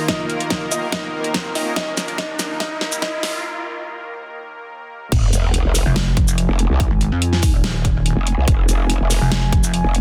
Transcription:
Already playing: D#2 D#3 A#3 F4 A#4 D#5 A#5, riser
0.08 D#4 D#5, kick, snare, closed hi-hat
0.30 closed hi-hat
0.40 closed hi-hat
0.50 kick, snare, closed hi-hat
0.71 D#4 D#5, closed hi-hat, shaker
0.92 D#4 D#5, kick, snare, closed hi-hat
1.24 closed hi-hat
1.34 kick, snare, closed hi-hat
1.55 D#4 D#5, open hi-hat
1.76 D#4 D#5, kick, snare, closed hi-hat
1.97 snare, closed hi-hat, shaker
2.08 closed hi-hat
2.18 D#4 D#5, kick, snare, closed hi-hat
2.39 snare, closed hi-hat, shaker
2.60 D#4 D#5, kick, snare, closed hi-hat
2.81 snare
2.92 closed hi-hat, shaker
3.02 D#4 D#5, kick, snare, closed hi-hat
3.23 snare, open hi-hat
5.12 F1, kick, closed hi-hat, crash, sub drop
5.33 F1, closed hi-hat, shaker
5.54 closed hi-hat
5.65 F1
5.75 open hi-hat, shaker
5.80 G#5
5.86 F1
5.96 snare, closed hi-hat
6.17 kick, closed hi-hat
6.28 shaker
6.38 closed hi-hat
6.49 F1
6.59 closed hi-hat
6.70 C2
6.80 kick, closed hi-hat
6.91 G#1
7.01 closed hi-hat
7.12 F2
7.22 closed hi-hat
7.33 snare
7.43 kick, open hi-hat, shaker
7.54 D#1
7.64 snare, closed hi-hat
7.85 kick, closed hi-hat
8.06 closed hi-hat
8.17 F1
8.27 closed hi-hat
8.38 C2
8.48 F1, kick, closed hi-hat
8.69 F1, closed hi-hat, shaker
8.90 closed hi-hat
9.00 F1
9.11 open hi-hat, shaker
9.21 F1
9.32 snare, closed hi-hat
9.53 kick, closed hi-hat
9.64 shaker
9.74 closed hi-hat
9.84 F1
9.95 closed hi-hat

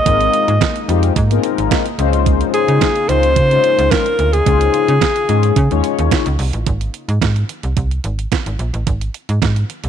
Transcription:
Already playing: G#3 A#3 D#5
0.06 G#1 G#3 C4 D#4 F4 A#4, kick, closed hi-hat
0.21 closed hi-hat
0.34 closed hi-hat
0.48 G#2, closed hi-hat
0.61 kick, snare, closed hi-hat
0.76 closed hi-hat
0.89 F2 G#3 C4 D#4 F4 G4, closed hi-hat
1.03 closed hi-hat
1.16 G#2, kick, closed hi-hat
1.31 G#3 B3 D#4 F4 A#4, closed hi-hat
1.37 C4
1.44 closed hi-hat
1.58 G#1, closed hi-hat
1.71 kick, snare, closed hi-hat
1.86 closed hi-hat
1.99 C#2 C#3 G#3 C#4 D#4 F4 C5, closed hi-hat
2.13 closed hi-hat
2.26 kick, closed hi-hat
2.41 closed hi-hat
2.54 G#4, closed hi-hat
2.68 C#3, closed hi-hat
2.81 kick, snare, closed hi-hat
2.96 closed hi-hat
3.09 C#2 G#3 C#4 D#4 F4 C5, closed hi-hat
3.23 closed hi-hat
3.36 C#3, kick, closed hi-hat
3.51 G#3 C#4 D#4 F4 C5, closed hi-hat
3.64 closed hi-hat
3.79 C#2, closed hi-hat
3.91 A#4, kick, snare, closed hi-hat
4.06 closed hi-hat
4.19 D2, closed hi-hat
4.33 G#4, closed hi-hat
4.46 C#2 G#3 C#4 D#4 F4 C5, kick, closed hi-hat
4.61 closed hi-hat
4.74 closed hi-hat
4.88 C#3, closed hi-hat
5.01 kick, snare, closed hi-hat
5.16 closed hi-hat
5.29 G#2 G#3 C#4 D#4 F4 G#4, closed hi-hat
5.43 closed hi-hat
5.56 C#3, kick, closed hi-hat
5.71 D#2 G#3 C#4 D#4 F4 C#5, closed hi-hat
5.84 closed hi-hat
5.99 D#2, closed hi-hat
6.11 kick, snare, closed hi-hat
6.26 C#2, closed hi-hat
6.39 C2, open hi-hat
6.53 A1, closed hi-hat
6.67 G#1, kick, closed hi-hat
6.81 closed hi-hat
6.94 closed hi-hat
7.08 G#2, closed hi-hat
7.22 G#2, kick, snare, closed hi-hat
7.36 closed hi-hat
7.49 closed hi-hat
7.63 C2, closed hi-hat
7.77 C2, kick, closed hi-hat
7.91 closed hi-hat
8.04 G#1, closed hi-hat
8.19 closed hi-hat
8.32 kick, snare, closed hi-hat
8.46 G#1, closed hi-hat
8.59 A#1, closed hi-hat
8.74 A1, closed hi-hat
8.87 G#1, kick, closed hi-hat
9.01 closed hi-hat
9.14 closed hi-hat
9.29 G#2, closed hi-hat
9.42 G#2, kick, snare, closed hi-hat
9.56 closed hi-hat
9.70 closed hi-hat
9.84 C2, closed hi-hat

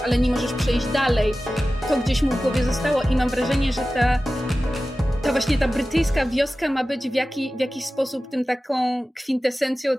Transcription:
Already playing: E4 C#5 D#5 G#5
0.11 B2, kick, closed hi-hat
0.24 closed hi-hat
0.36 B2 D#4 A4 B4 C#5, open hi-hat
0.49 closed hi-hat
0.55 D#4
0.60 kick, clap, closed hi-hat
0.73 B2 D#4 A4 B4 C#5
0.84 open hi-hat
0.98 closed hi-hat
1.09 A2 A3 G#4 A4 B4 C#5, kick, closed hi-hat
1.22 closed hi-hat
1.33 open hi-hat
1.46 A3 G#4 A4 B4 C#5, closed hi-hat
1.53 C#4 B4 G#5
1.58 kick, clap, closed hi-hat
1.82 G#4 A4 B4 F#5, open hi-hat
1.95 closed hi-hat
2.06 E4, kick, closed hi-hat
2.20 closed hi-hat
2.31 F#3 E4 F#4 A4 C#5, open hi-hat
2.40 F#5
2.44 closed hi-hat
2.55 kick, clap, closed hi-hat
2.68 E3 E4 G#4 B4 C#5
2.80 open hi-hat
2.93 closed hi-hat
3.04 E3 E4 G#4 B4 C#5, kick, closed hi-hat
3.17 closed hi-hat
3.21 C#5
3.29 open hi-hat
3.35 G#5
3.42 E3 E4 G#4 B4 C#5, closed hi-hat
3.53 kick, clap, closed hi-hat
3.77 E4 G#4 B4 F#5, open hi-hat
3.90 closed hi-hat
4.02 B2, kick, closed hi-hat
4.15 closed hi-hat
4.26 B2 D#4 A4 B4 C#5, open hi-hat
4.31 D#4
4.39 closed hi-hat
4.50 kick, clap, closed hi-hat
4.63 B2 D#4 A4 B4 C#5, closed hi-hat
4.75 clap, open hi-hat
4.88 closed hi-hat
4.99 A2 A3 G#4 A4 B4 C#5, kick, closed hi-hat
5.12 closed hi-hat
5.24 A3 G#4 A4 B4 E5, open hi-hat
5.37 closed hi-hat
5.48 kick, clap, closed hi-hat
5.61 A3 G#4 A4 B4 C#5, closed hi-hat
5.72 open hi-hat
5.85 closed hi-hat
5.97 E1 E4 G#4 B4 C#5, kick, crash
6.04 C#5
6.12 G#5

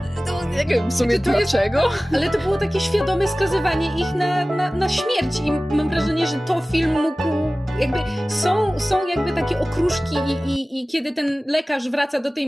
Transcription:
Already playing: D5
0.03 F1
0.16 F4 A4 C5
0.27 F4 A4 B4
0.41 F1
0.66 F2
0.76 F4 A4 C5
1.02 C2
1.27 F4 A4 C5 F5
1.40 F1 F4 A4 C5
1.53 G5
1.64 F1
1.75 F4 A4 D5 G#5
2.00 E1
2.13 E4 G#4 B4
2.25 E4 G#4 B4 E5
2.39 E1
2.51 D5
2.62 E2
2.74 E4 G#4 B4
2.99 B1 C#5
3.23 G#1 E4 G#4 B4 C#5 A5
3.33 G#4 D5 A5
3.38 E4 A5
3.48 B1 B4 A5
3.57 A5
3.64 A5
3.72 C#2 E4 G#4 C#5 A5
3.79 A5
3.86 A5
3.98 D2 A4 F#5
4.11 D3
4.21 D4 F#4 A4
4.35 D4 F#4 G#4
4.50 A4 E5
4.72 D2
4.84 D4 F#4 G#4
4.98 F#4 D5
5.21 A1 D4 F#4 A4
5.34 D4 F#4 A4
5.46 D2 F#4 D5
5.70 D4 F#4 G#4
5.95 B1 A4 E5
6.09 B2
6.19 D4 F#4 A4 B4 F#5
6.31 D4 F#4 B4
6.69 B1
6.82 D4 F#4 B4
6.95 D5 A5
7.18 F#2 D4 F#4 B4 C#5 A5
7.31 D4 F#4 G#4
7.43 B1
7.67 D4 F#4 B4
7.93 G#1 B4 F#5
8.07 G#2
8.17 D4 G#4 B4
8.30 D4 G#4 B4
8.43 G#4 E5
8.67 G#1
8.79 D4 G#4 B4
8.92 F#4 D5
9.16 D2 D4 G#4 B4 E5
9.29 D4 G#4 B4
9.41 G#1 B4 F#5
9.65 D4 G#4 B4
9.89 E1 A4 E5
10.03 E2
10.15 E4 A4 C#5 A5
10.29 E4 A4 C#5

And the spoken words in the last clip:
to, nie wiem w sumie to dlaczego. Jest, ale to było takie świadome skazywanie ich na, na, na śmierć i mam mhm. wrażenie, że to film mógł jakby są, są jakby takie okruszki i, i, i kiedy ten lekarz wraca do tej